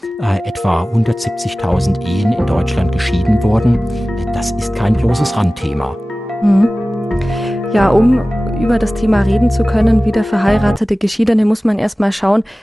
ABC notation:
X:1
M:4/4
L:1/16
Q:"Swing 16ths" 1/4=89
K:Cphr
V:1 name="Celesta"
F f2 B G2 F f2 B G2 F f2 B | G2 F f2 B G2 F f2 B G2 F f | z B A2 F f2 B A2 F f2 B A2 | F f2 B A2 F f2 B A2 F f2 B |]
V:2 name="Tine electric piano"
z12 z2 [F,B,CG]2 | z12 z2 [F,B,CG]2 | z12 z2 [F,A,CA]2 | z12 z2 [F,A,CA]2 |]
V:3 name="Ambient pad"
[C,B,F]16- | [C,B,F]16 | [C,A,F]16- | [C,A,F]16 |]
V:4 name="Upright bass" clef=bass
z8 z2 C,, z3 C,,2- | C,,6 G,,,6- G,,, C,, z2 | z8 z2 F,,, z3 F,,,2- | F,,,6 C,,4 C,, z3 F,,,2 |]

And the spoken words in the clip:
äh, etwa 170.000 Ehen in Deutschland geschieden wurden. Äh, das ist kein bloßes Randthema. Mhm. Ja, um über das Thema reden zu können, wieder verheiratete Geschiedene, muss man erstmal schauen,